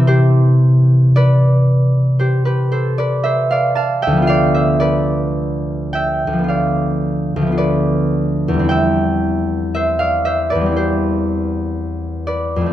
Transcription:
<<
  \new Staff \with { instrumentName = "Harp" } { \time 4/4 \key c \major \tempo 4 = 57 <g' c''>4 <b' d''>4 <g' c''>16 <g' b'>16 <a' c''>16 <b' d''>16 <c'' e''>16 <d'' f''>16 <f'' a''>16 <e'' g''>16 | <d'' f''>16 <c'' e''>16 <b' d''>4 <e'' g''>8 <d'' f''>4 <b' d''>4 | <e'' g''>4 <c'' e''>16 <d'' f''>16 <c'' e''>16 <b' d''>16 <g' c''>4. <b' d''>8 | }
  \new Staff \with { instrumentName = "Harp" } { \clef bass \time 4/4 \key c \major <c e c'>1 | <d, f b f'>2 <d, f b f'>4 <d, f b f'>4 | <e, g c' e'>2 <e, g c' e'>2 | }
>>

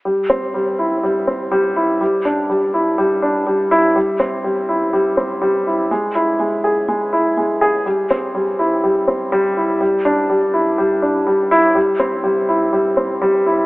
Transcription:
\new Staff \with { instrumentName = "Upright piano" } { \time 4/4 \key c \major \tempo 4 = 123 g8 c'8 g8 e'8 g8 c'8 g8 e'8 | g8 d'8 g8 e'8 g8 d'8 g8 e'8 | g8 c'8 g8 e'8 g8 c'8 g8 e'8 | gis8 e'8 gis8 gis'8 gis8 e'8 gis8 gis'8 |
g8 c'8 g8 e'8 g8 c'8 g8 e'8 | g8 d'8 g8 e'8 g8 d'8 g8 e'8 | g8 c'8 g8 e'8 g8 c'8 g8 e'8 | }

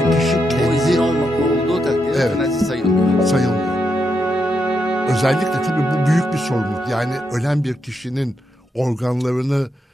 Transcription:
<<
  \new Staff \with { instrumentName = "String section" } { \time 3/4 \key fis \minor \tempo 4 = 61 <b gis' e''>2. | <a gis' cis''>2.~ | <a gis' cis''>2. | }
  \new Staff \with { instrumentName = "Viola" } { \time 3/4 \key fis \minor gis'2~ gis'8 r8 | fis'2.~ | fis'2. | }
  \new Staff \with { instrumentName = "Upright piano" } { \time 3/4 \key fis \minor << { b'2 r4 | <fis, fis a cis' fis' gis' cis''>2.~ | <fis, fis a cis' fis' gis' cis''>2. | } \\ { <e, e'>8 b,8 b8 e'8 gis'8 e'8 | r2. | r2. | } >> }
>>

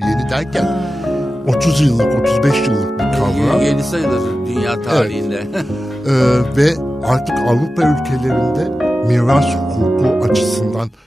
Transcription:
\new Staff \with { instrumentName = "Grand piano" } { \time 3/4 \key des \major \tempo 4 = 117 << { aes''4 f''4 ees''4 | des''4 c''8 des''8 a'4 | f''4 ees''4 des''4 | aes'2~ aes'8 r8 |
des''4. f''8 aes''4 | ges''4 f''4 ees''4 | f''4. ees''8 c''4 | } \\ { des,4 <aes des' f'>4 <aes des' f'>4 | des,4 <a des' ges'>4 <a des' ges'>4 | des,4 <aes des' f'>4 <ges, bes des' ges'>4 | aes,4 <aes des' f'>4 <aes, aes c' ees'>4 |
des,4 <aes des' f'>4 <aes des' f'>4 | ees,4 <ges c' ees'>4 <ges c' ees'>4 | <f, aes des'>4 <ges, ges des' ees'>4 <aes, ges bes f'>4 | } >> }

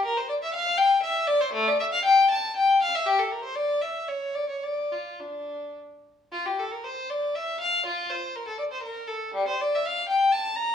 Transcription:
\new Staff \with { instrumentName = "Violin" } { \time 3/4 \key d \minor \tempo 4 = 119 bes'16 c''16 d''16 e''16 f''8 g''8 e''8 d''16 c''16 | a16 d''16 e''16 f''16 g''8 a''8 g''8 f''16 e''16 | g'16 a'16 bes'16 c''16 d''8 e''8 cis''8 d''16 cis''16 | d''8 f'8 d'4 r4 |
f'16 g'16 a'16 bes'16 c''8 d''8 e''8 f''8 | f'8 c''8 bes'16 a'16 d''16 c''16 bes'8 a'8 | g16 c''16 d''16 e''16 f''8 g''8 a''8 bes''8 | }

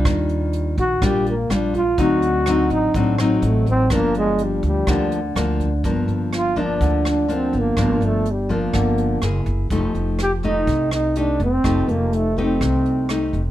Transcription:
<<
  \new Staff \with { instrumentName = "Trombone" } { \time 4/4 \key g \phrygian \tempo 4 = 124 r4. fis'8 g'8 bes8 d'8 f'8 | fis'4. ees'8 d'8 fis8 a8 c'8 | bes8 aes8 g8 g4 r4. | \key g \minor r4 f'8 d'4 d'8 c'8 bes8~ |
bes8 a8 g8 bes2 r8 | r4 g'8 ees'4 ees'8 d'8 c'8~ | c'8 bes8 a8 c'2 r8 | }
  \new Staff \with { instrumentName = "Nylon-string guitar" } { \time 4/4 \key g \phrygian << { <g d' f'>4. r8 <g d' f'>8 r8 <g d' f'>8 r8 | <fis c' ees'>4 <fis c' ees'>4 <fis c' ees'>8 <fis c' ees'>4. | <f bes d'>2 <f bes d'>8 r8 <f bes d'>8 r8 | \key g \minor <f bes d'>4. <f bes d'>4. <f bes d'>4 |
<f bes d'>4 r8 <f bes d'>4. <ais e' gis'>4 | <a ees' g'>4 r8 <a ees' g'>4. <a ees' g'>8 r8 | <a ees' g'>4. <a ees' g'>4. <a ees' g'>8 r8 | } \\ { ees2 bes,2 | d2 a,2 | g,2 d2 | g,2 d2 |
g,2 d4 r4 | f2 c2 | f2 c2 | } >> }
  \new Staff \with { instrumentName = "Upright bass" } { \clef bass \time 4/4 \key g \phrygian ees,4. bes,,8 bes,,4 bes,,4 | d,4. a,,8 a,,4 a,,4 | g,,4. d,8 d,4 d,4 | \key g \minor g,,8 g,,4. d,4. g,,8 |
g,,8 g,,4. g,,4 fis,,8 fis,,8 | f,,8 f,,4. c,4. f,,8 | f,,8 f,,4. c,4. f,,8 | }
  \new DrumStaff \with { instrumentName = "Drums" } \drummode { \time 4/4 <hh bd ss>8 hh8 hh8 <hh bd>8 <hh bd ss>8 hh8 <hh ss>8 <hh bd>8 | <hh bd>8 hh8 <hh ss>8 <hh bd>8 <hh bd>8 <hh ss>8 hh8 <hh bd>8 | <hh bd ss>8 hh8 hh8 <hh bd>8 <hh bd ss>8 hh8 <hh ss>8 <hh bd>8 | <hh bd>8 hh8 <hh ss>8 <hh bd>8 <hh bd>8 <hh ss>8 hh8 <hh bd>8 |
<hh bd ss>8 hh8 hh8 <hh bd>8 <hh bd ss>8 hh8 <hh ss>8 <hh bd>8 | <hh bd>8 hh8 <hh ss>8 <hh bd>8 <hh bd>8 <hh ss>8 hh8 <hh bd>8 | <hh bd ss>8 hh8 hh8 <hh bd>8 <hh bd ss>8 hh8 <hh ss>8 <hh bd>8 | }
>>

